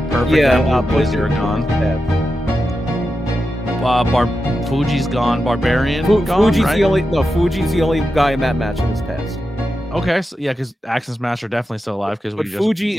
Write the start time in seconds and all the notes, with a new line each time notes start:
Already playing: D#1 G3 A#3 D#4 G4 A#4
0.10 D#2 D#3 G3 D#4 A#4 G5
0.50 D#2 D#3 G3 D#4 A#4 G5
0.89 D#2 D#3 D#4 A#4 G5, taiko
1.28 D#2 D#3 D#4 A#4 G5, taiko mid
1.68 D#2 D#3 D#4 A#4 G5, taiko low-mid
2.08 D#2 D#3 A#3 D#4 A#4 G5, taiko low
2.47 A#1 A#2 F3 A#3 C#4 F4 A#4 F5, taiko
2.87 A#1 A#2 C#4 A#4 F5, taiko mid
3.26 A#1 A#2 C#4 A#4 F5
3.66 A#1 A#2 C#4 A#4 F5
4.04 A#1 A#2 A#3 C#4 A#4 F5, taiko
4.44 A#1 A#2 C#4 A#4 F5, taiko mid
4.84 A#1 A#2 C#4 A#4 F5, taiko mid
5.23 A#1 A#2 A#3 C#4 F4 A#4 F5
5.62 D#1 D#2 D#3 G3 D#4 G4 A#4 G5, taiko
6.01 D#2 D#3 D#4 A#4 G5, taiko mid
6.40 D#2 D#3 G3 D#4 A#4 G5
6.79 D#2 D#3 G3 D#4 A#4 G5
7.20 D#2 D#3 D#4 A#4 G5, taiko
7.59 D#2 D#3 D#4 A#4 G5, taiko mid
7.99 D#2 D#3 D#4 A#4 G5, taiko mid
8.38 D#2 D#3 A#3 D#4 A#4 G5
8.78 A#1 A#2 F3 A#3 C#4 F4 A#4 F5, taiko
9.17 A#1 A#2 C#4 A#4 F5
9.57 A#1 A#2 C#4 A#4 F5
9.96 A#1 A#2 C#4 A#4 F5